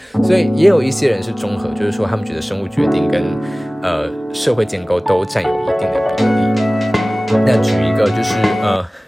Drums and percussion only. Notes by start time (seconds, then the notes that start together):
6.18 closed hi-hat
6.57 closed hi-hat
6.81 closed hi-hat
6.94 cross-stick, closed hi-hat
7.28 closed hi-hat
7.53 closed hi-hat
7.68 closed hi-hat
8.06 closed hi-hat
8.27 cross-stick, closed hi-hat
8.44 cross-stick, closed hi-hat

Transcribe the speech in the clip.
所以也有一些人是综合，就是说他们觉得生物决定跟呃社会建构都占有一定的比例。那举一个就是呃。